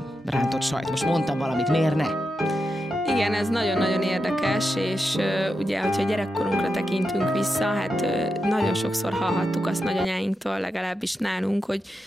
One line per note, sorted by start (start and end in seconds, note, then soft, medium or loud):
0.00 0.15 D3 soft
0.00 0.15 A#3 soft
0.00 0.15 D4 soft
0.00 0.33 D5 medium
0.32 1.01 C3 medium
0.32 0.82 G4 medium
0.32 0.64 G5 medium
0.85 1.02 A4 medium
0.85 1.03 A5 medium
1.01 1.52 D#3 soft
1.01 1.52 G3 soft
1.01 1.53 C4 soft
1.01 1.51 G4 medium
1.01 1.50 G5 medium
1.54 1.71 F4 medium
1.54 1.72 F5 medium
1.70 2.20 D#3 soft
1.70 2.21 G3 soft
1.70 2.21 C4 soft
1.70 2.03 D#4 medium
1.70 2.03 D#5 medium
2.05 2.38 D#4 medium
2.05 2.40 D#5 medium
2.39 2.90 D#3 soft
2.39 2.90 G3 soft
2.39 2.90 C4 soft
2.39 2.88 G4 medium
2.39 2.87 G5 medium
2.91 3.08 F4 medium
2.91 3.09 F5 medium
3.08 3.76 G2 medium
3.08 3.57 G4 medium
3.08 3.39 G5 medium
3.60 3.77 F4 medium
3.60 3.78 F5 medium
3.76 4.26 F3 soft
3.76 4.27 G3 soft
3.76 4.27 B3 soft
3.76 4.25 D#4 medium
3.76 4.29 D#5 medium
4.29 4.46 D4 medium
4.29 4.46 D5 medium
4.45 5.12 C3 medium
4.45 5.79 D#4 medium
4.45 5.27 D#5 medium
5.14 5.64 D#3 soft
5.14 5.64 G3 soft
5.14 5.65 C4 soft
5.83 6.50 G2 medium
5.83 6.32 G4 medium
5.83 6.14 G5 medium
6.35 6.52 A4 medium
6.35 6.52 A5 medium
6.52 7.03 F3 soft
6.52 7.03 G3 soft
6.52 7.03 B3 soft
6.52 7.01 G4 medium
6.52 7.04 G5 medium
7.05 7.21 F4 medium
7.05 7.22 F5 medium
7.20 7.89 C3 medium
7.20 7.54 D#4 medium
7.20 7.53 D#5 medium
7.55 7.88 D#4 medium
7.55 7.76 D#5 medium
7.90 8.41 D#3 soft
7.90 8.41 G3 soft
7.90 8.41 C4 soft
7.90 8.39 F4 medium
7.90 8.39 F5 medium
8.43 8.60 G4 medium
8.43 8.61 G5 medium
8.60 9.28 A2 medium
8.60 9.10 A4 medium
8.60 9.09 A5 loud
9.13 9.29 A#4 medium
9.13 9.30 A#5 medium
9.28 9.80 E3 soft
9.28 9.80 G3 soft
9.28 9.81 C#4 soft
9.28 9.78 A4 medium
9.28 9.81 A5 medium
9.82 9.99 G4 medium
9.82 9.99 G5 medium
9.99 10.05 D2 medium
9.99 10.05 F4 medium
9.99 10.05 F5 medium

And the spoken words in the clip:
rántott sajt. Most mondtam valamit, miért ne? Igen, ez nagyon-nagyon érdekes, és ugye, hogyha gyerekkorunkra tekintünk vissza, hát nagyon sokszor hallhattuk azt nagyanyáinktól, legalábbis nálunk, hogy